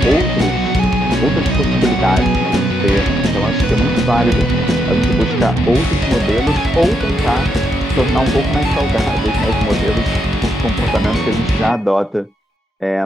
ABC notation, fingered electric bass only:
X:1
M:4/4
L:1/8
Q:1/4=167
K:Bmix
V:1 name="Fingered electric bass" clef=bass
B,,, B,,, B,,,2 B,,, B,,, B,,, F,,, | B,,, B,,, B,,, B,,, B,,2 F,, F,, | E,,, E,,, E,,,2 E,,, E,,, E,,, B,,, | E,,, E,,, E,,, E,,, E,,2 B,,, E,,, |
F,,, F,,, F,,,2 F,,, F,,, E,, E,,, | F,,, F,,, F,,,2 F,,, F,,, E,, E,,, | F,,, F,,, F,,,2 F,,, F,,, E,, E,,, | F,,, F,,, F,,,2 F,,, F,,, E,, E,,, |
F,,, z6 z |]